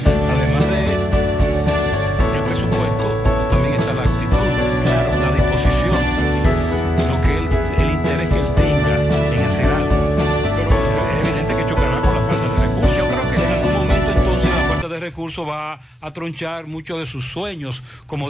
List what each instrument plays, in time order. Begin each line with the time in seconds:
0.05 picked electric bass D2, grand piano D3 A3 D4 F#4 D5, analog synth pad D3 A3 F#4, violin section D4 D5, kick, crash
0.20 snare, open hi-hat
0.32 grand piano A3 D4 F#4 D5, hi-hat pedal, open hi-hat
0.46 picked electric bass D2, hi-hat pedal, open hi-hat
0.59 grand piano A3 D4 F#4 D5, violin section E4 E5, snare, hi-hat pedal, open hi-hat
0.73 hi-hat pedal, open hi-hat
0.85 picked electric bass F#2, grand piano A3 D4 F#4 D5, violin section D4 D5, hi-hat pedal, open hi-hat
0.99 hi-hat pedal, open hi-hat
1.12 grand piano A3 D4 F#4 D5, violin section D4 D5, kick, hi-hat pedal, open hi-hat
1.26 hi-hat pedal, open hi-hat
1.39 picked electric bass D2, grand piano A3 D4 F#4 D5, violin section C#4 C#5, kick, hi-hat pedal, open hi-hat
1.53 hi-hat pedal, open hi-hat
1.65 grand piano A3 D4 F#4 D5, violin section D4 D5, snare, hi-hat pedal, open hi-hat
1.80 hi-hat pedal, open hi-hat
1.92 picked electric bass G1, grand piano A3 D4 F#4 C#5, hi-hat pedal, open hi-hat
2.06 hi-hat pedal, open hi-hat
2.19 picked electric bass A1, grand piano A2 B3 E4 A4 C#5, analog synth pad C#3 B3 A4, kick, hi-hat pedal, open hi-hat
2.32 hi-hat pedal
2.45 grand piano B3 E4 A4 C#5, hi-hat pedal, open hi-hat
2.59 picked electric bass A1, open hi-hat
2.71 grand piano B3 E4 A4 C#5, snare, hi-hat pedal, open hi-hat
2.85 hi-hat pedal
2.98 grand piano B3 E4 A4 C#5, hi-hat pedal, open hi-hat
3.11 open hi-hat
3.24 grand piano B3 E4 A4 C#5, kick, hi-hat pedal, open hi-hat
3.38 hi-hat pedal, open hi-hat
3.50 picked electric bass A1, grand piano B3 E4 A4 C#5, kick, hi-hat pedal, open hi-hat
3.65 hi-hat pedal, open hi-hat
3.77 grand piano B3 E4 A4 C#5, snare, hi-hat pedal, open hi-hat
3.92 hi-hat pedal, open hi-hat
4.05 picked electric bass A1, grand piano B3 E4 A4 C#5, kick, hi-hat pedal, open hi-hat
4.18 hi-hat pedal, open hi-hat
4.32 picked electric bass B1, grand piano B2 B3 D4 F#4 D5, analog synth pad D3 F#4, violin section D4 D5, kick, hi-hat pedal, open hi-hat
4.45 hi-hat pedal
4.57 grand piano B3 D4 F#4 C#5, hi-hat pedal, open hi-hat
4.72 picked electric bass B1, open hi-hat
4.85 grand piano B3 D4 F#4 D5, violin section E4 E5, snare, hi-hat pedal, open hi-hat
4.99 hi-hat pedal, open hi-hat
5.11 picked electric bass D2, grand piano B3 D4 F#4 D5, violin section D4 D5, hi-hat pedal, open hi-hat
5.25 hi-hat pedal, open hi-hat
5.38 grand piano B3 D4 F#4 D5, violin section D4 D5, kick, hi-hat pedal, open hi-hat
5.52 hi-hat pedal
5.64 picked electric bass B1, grand piano B3 D4 F#4 D5, violin section C#4 C#5, kick, hi-hat pedal, open hi-hat
5.78 open hi-hat
5.91 grand piano B3 D4 F#4 D5, violin section D4 D5, snare, hi-hat pedal, open hi-hat
6.04 hi-hat pedal, open hi-hat
6.18 picked electric bass D2, grand piano B3 D4 F#4 A4, hi-hat pedal, open hi-hat
6.31 hi-hat pedal, open hi-hat
6.43 picked electric bass E2, analog synth pad E3 B3 G#4, grand piano E3 B3 E4 G#4 E5, kick, hi-hat pedal, open hi-hat
6.58 snare, hi-hat pedal
6.71 grand piano B3 E4 G#4 F#5, hi-hat pedal, open hi-hat
6.85 picked electric bass E2, open hi-hat
6.96 grand piano B3 E4 G#4 E5, snare, hi-hat pedal, open hi-hat
7.11 hi-hat pedal
7.24 grand piano B3 E4 G#4 E5, kick, hi-hat pedal, open hi-hat
7.38 open hi-hat
7.50 grand piano B3 E4 G#4 E5, kick, hi-hat pedal, open hi-hat
7.64 hi-hat pedal
7.77 picked electric bass E2, grand piano B3 E4 G#4 E5, kick, hi-hat pedal, open hi-hat
7.92 open hi-hat
8.04 grand piano B3 E4 G#4 E5, snare, hi-hat pedal, open hi-hat
8.18 hi-hat pedal, open hi-hat
8.30 picked electric bass C#2, grand piano B3 E4 G#4 D5, kick, hi-hat pedal, open hi-hat
8.44 hi-hat pedal, open hi-hat
8.56 picked electric bass D2, grand piano D3 A3 D4 F#4 D5, analog synth pad D3 A3 F#4, violin section D4 D5, kick, hi-hat pedal, open hi-hat
8.71 hi-hat pedal, open hi-hat
8.82 grand piano A3 D4 F#4 D5, hi-hat pedal, open hi-hat
8.98 picked electric bass D2, hi-hat pedal, open hi-hat
9.09 grand piano A3 D4 F#4 D5, violin section E4 E5, snare, hi-hat pedal, open hi-hat
9.24 hi-hat pedal, open hi-hat
9.37 picked electric bass F#2, grand piano A3 D4 F#4 D5, violin section D4 D5, hi-hat pedal, open hi-hat
9.50 hi-hat pedal, open hi-hat
9.63 grand piano A3 D4 F#4 D5, violin section D4 D5, kick, hi-hat pedal, open hi-hat
9.77 hi-hat pedal
9.90 picked electric bass D2, grand piano A3 D4 F#4 D5, violin section C#4 C#5, kick, hi-hat pedal, open hi-hat
10.04 open hi-hat
10.17 grand piano A3 D4 F#4 D5, violin section D4 D5, snare, hi-hat pedal, open hi-hat
10.31 hi-hat pedal
10.44 picked electric bass G1, grand piano A3 D4 F#4 E5, hi-hat pedal, open hi-hat
10.57 open hi-hat
10.70 picked electric bass A1, grand piano A2 B3 E4 A4 C#5, analog synth pad C#3 B3 A4, kick, hi-hat pedal, open hi-hat
10.83 hi-hat pedal
10.96 grand piano B3 E4 A4 B4, hi-hat pedal, open hi-hat
11.10 picked electric bass A1, open hi-hat
11.23 grand piano B3 E4 A4 E5, snare, hi-hat pedal, open hi-hat
11.38 hi-hat pedal
11.49 grand piano B3 E4 A4 C#5, hi-hat pedal, open hi-hat
11.64 open hi-hat
11.76 grand piano B3 E4 A4 B4, kick, hi-hat pedal, open hi-hat
11.91 hi-hat pedal
12.02 picked electric bass A1, grand piano B3 E4 A4 C#5, kick, hi-hat pedal, open hi-hat
12.18 open hi-hat
12.28 grand piano B3 E4 A4 B4, snare, hi-hat pedal, open hi-hat
12.45 hi-hat pedal
12.55 picked electric bass A1, grand piano B3 E4 A4 E5, kick, hi-hat pedal, open hi-hat
12.71 open hi-hat
12.82 picked electric bass B1, grand piano B2 B3 D4 F#4 D5, analog synth pad D3 F#4, violin section D4 D5, kick, hi-hat pedal, open hi-hat
12.97 hi-hat pedal
13.08 grand piano B3 D4 F#4 E5, hi-hat pedal, open hi-hat
13.24 picked electric bass B1, open hi-hat
13.36 grand piano B3 D4 F#4 D5, violin section E4 E5, snare, hi-hat pedal, open hi-hat
13.50 hi-hat pedal
13.62 picked electric bass D2, grand piano B3 D4 F#4 D5, violin section D4 D5, hi-hat pedal, open hi-hat
13.77 open hi-hat
13.88 grand piano B3 D4 F#4 E5, violin section D4 D5, kick, hi-hat pedal, open hi-hat
14.04 hi-hat pedal
14.15 picked electric bass B1, grand piano B3 D4 F#4 D5, violin section C#4 C#5, kick, hi-hat pedal, open hi-hat
14.30 open hi-hat
14.43 grand piano B3 D4 F#4 E5, violin section D4 D5, snare, hi-hat pedal, open hi-hat
14.56 hi-hat pedal
14.69 picked electric bass D2, grand piano B3 D4 F#4 D5, hi-hat pedal, open hi-hat